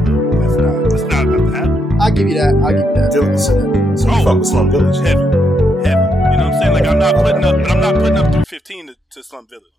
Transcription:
<<
  \new Staff \with { instrumentName = "Analog synth lead" } { \time 4/4 \key d \major \tempo 4 = 114 b'4. a'8 fis'4. r8 | g'4 d''4 cis''8 b'16 a'16 g'8. r16 | fis'4 cis''4 b'8 a'16 b'16 e''8 fis''8 | e''8 d''8 d''4 cis''8 d''4 r8 | }
  \new Staff \with { instrumentName = "Analog synth pad" } { \clef bass \time 4/4 \key d \major << { <fis a e'>1 | <a b g'>1 | <fis fis'>1~ | <fis fis'>1 | } \\ { d1 | d1 | cis1 | d1 | } >> }
  \new Staff \with { instrumentName = "Picked electric bass" } { \clef bass \time 4/4 \key d \major d,16 r16 a,,16 r16 d,16 r16 a,,16 r16 d,16 r16 a,,16 r16 d,16 r16 a,,16 a,,16 | g,16 r16 g,,16 r16 g,16 r16 g,,16 r16 g,16 r16 g,,16 r16 g,16 r16 g,,16 g,,16 | fis,16 r16 fis,,16 r16 fis,16 r16 fis,,16 r16 fis,16 r16 fis,,16 r16 fis,16 r16 fis,,16 fis,,16 | d,16 r16 a,,16 r16 d,16 r16 a,,16 r16 d,16 r16 a,,16 r16 d,16 r16 a,,16 a,,16 | }
>>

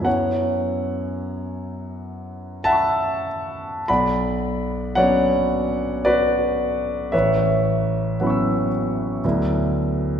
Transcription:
<<
  \new Staff \with { instrumentName = "Grand piano" } { \time 3/4 \key b \minor \tempo 4 = 55 << { r2 <b'' cis''' e'''>4 | r2. | r4 <fis'' b'' cis''' e'''>4 r4 | } \\ { <cis'' fis''>2 <e'' fis'' a''>4 | <d'' fis'' b''>4 <cis'' d'' fis''>4 <fis' b' d''>4 | <b' cis'' e''>4. r4. | } >> }
  \new Staff \with { instrumentName = "Grand piano" } { \time 3/4 \key b \minor <fis, fis b cis' e'>2. | b,,4 <fis b cis' d'>2 | a,,4 <fis b cis' e'>4 <d, fis b d' e'>4 | }
>>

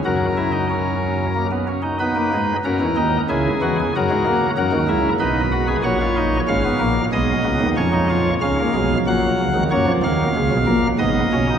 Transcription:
<<
  \new Staff \with { instrumentName = "Pipe organ" } { \time 3/4 \key fis \mixolydian \tempo 4 = 93 << { ais'2~ ais'8 r8 | b'4 ais'4 gis'4 | fis'4 ais'4 b'4 | cis''4 eis''4 dis''4 |
cis''4 eis''4 fis''4 | \key fis \major cis''8 eis''4. dis''4 | } \\ { fis'8 e'16 dis'16 cis'4 ais16 b16 cis'16 dis'16 | dis'4 cis'8 dis'8 e'8 fis'16 gis'16 | ais'4 fis'8 e'8 dis'8 fis'16 gis'16 | fis'16 eis'16 dis'8 cis'16 b16 ais8 gis8 b8 |
cis'16 dis'16 eis'8 cis'16 ais16 gis8 fis4 | ais4 gis8 ais8 b8 cis'16 dis'16 | } >> }
  \new Staff \with { instrumentName = "Pipe organ" } { \clef bass \time 3/4 \key fis \mixolydian <fis, fis>2~ <fis, fis>8 r8 | b16 ais16 <gis, gis>8 <fis, fis>16 <e, e>16 <dis, dis>8 <cis, cis>8 <e, e>8 | <fis, fis>16 <gis, gis>16 ais8 <fis, fis>16 <dis, dis>16 <cis, cis>8 <b,, b,>4 | <ais,, ais,>4 <gis,, gis,>8 <ais,, ais,>8 <b,, b,>8 <cis, cis>16 <dis, dis>16 |
<eis, eis>4 <cis, cis>8 <b,, b,>8 <ais,, ais,>8 <cis, cis>16 <dis, dis>16 | \key fis \major <fis, fis>16 <eis, eis>16 <dis, dis>8 <cis, cis>16 <b,, b,>16 <ais,, ais,>8 <gis,, gis,>8 <b,, b,>8 | }
>>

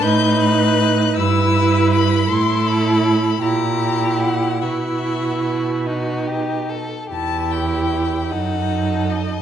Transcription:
<<
  \new Staff \with { instrumentName = "Violin" } { \time 6/8 \key e \minor \tempo 4. = 51 g'''8 fis'''4 e'''4 b''8 | c'''8 b''4 ais''4 fis''8 | e''4. r4. | a''8 g''4 fis''4 dis''8 | }
  \new Staff \with { instrumentName = "Violin" } { \time 6/8 \key e \minor b'4. b'4. | a'4. g'4. | fis'4. fis'8 g'8 a'8 | g'4. a'4. | }
  \new Staff \with { instrumentName = "Viola" } { \time 6/8 \key e \minor dis'4. e'4. | e'4. e'4. | e'4. dis'4~ dis'16 r16 | e'4. dis'4. | }
  \new Staff \with { instrumentName = "Cello" } { \clef bass \time 6/8 \key e \minor a,4. g,4. | a,4. ais,4. | b,2~ b,8. r16 | e,4. fis,4. | }
>>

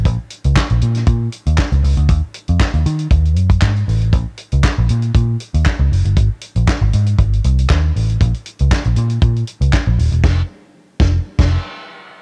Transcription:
<<
  \new Staff \with { instrumentName = "Picked electric bass" } { \clef bass \time 4/4 \key bes \minor \tempo 4 = 118 bes,,16 r8 des,16 r16 bes,,16 bes,8 bes,8 r16 ees,16 r16 des,16 des,16 d,16 | ees,16 r8 f,16 r16 ees,16 ees8 ees,8 ges,8 aes,8 a,,8 | bes,,16 r8 des,16 r16 bes,,16 bes,8 bes,8 r16 ees,16 r16 des,16 ges,,16 g,,16 | aes,,16 r8 bes,,16 r16 aes,,16 aes,8 aes,,8 c,8 ees,8 a,,8 |
bes,,16 r8 des,16 r16 bes,,16 bes,8 bes,8 r16 des,16 r16 bes,,16 ees,,16 e,,16 | f,,8 r4 f,,8 r16 f,,8 r4 r16 | }
  \new DrumStaff \with { instrumentName = "Drums" } \drummode { \time 4/4 <hh bd>8 hh16 hh16 <hc bd sn>16 hh16 hh16 <hh sn>16 <hh bd>8 hh16 hh16 <hc bd sn>16 hh16 hho16 hh16 | <hh bd>8 hh16 hh16 <hc bd sn>16 hh16 hh16 hh16 <hh bd>16 hh16 hh16 <hh bd>16 <hc bd sn>16 hh16 hho16 hh16 | <hh bd>8 hh16 hh16 <hc bd sn>8 hh16 hh16 <hh bd>8 hh16 hh16 <hc bd sn>8 hho16 hh16 | <hh bd>8 hh16 hh16 <hc bd sn>8 hh16 hh16 <hh bd>16 hh16 hh16 hh16 <hc bd sn>8 hho16 hh16 |
<hh bd>16 hh16 hh16 hh16 <hc bd sn>16 hh16 hh16 hh16 <hh bd>16 hh16 hh16 hh16 <hc bd sn>8 hho16 hh16 | <cymc bd sn>4 r8 <bd sn>8 r16 <cymc bd sn>8. r4 | }
>>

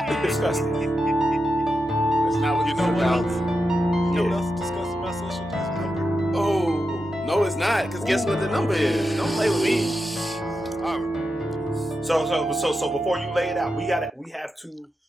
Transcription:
<<
  \new Staff \with { instrumentName = "Harp" } { \time 3/4 \key d \minor \tempo 4 = 65 << { r4 r16 bes''8 r4 r16 | r4 r16 c'''8 r4 r16 | r4 r16 c'''8 r4 r16 | d''4 d''4 cis''4 |
r4 r16 g''8 r4 r16 | } \\ { <d'' a''>16 f'16 a,16 d''16 a''8 a''16 d''16 a''16 bes''16 a''16 d''16 | d''16 f'16 f,16 d''16 bes''8 bes''16 d''16 bes''16 c'''16 bes''16 d''16 | e''16 e'16 g,16 e''16 bes''8 bes''16 e''16 bes''16 c'''16 bes''16 e''16~ | e''16 e'16 gis,16 d''8 f'16 a,16 d''16 r16 e'16 e,16 cis''16 |
d''16 f'16 a,16 d''16 f''8 f''16 d''16 f''16 g''16 f''16 d''16 | } >> }
  \new Staff \with { instrumentName = "Harp" } { \clef bass \time 3/4 \key d \minor d,16 a,4.~ a,16 a,8 a,8 | bes,,16 f,4.~ f,16 f,8 f,8 | g,,16 g,4.~ g,16 g,8 g,8 | gis,,16 gis,8. a,,16 a,8. a,,16 e,8. |
d,16 a,4.~ a,16 a,8 a,8 | }
>>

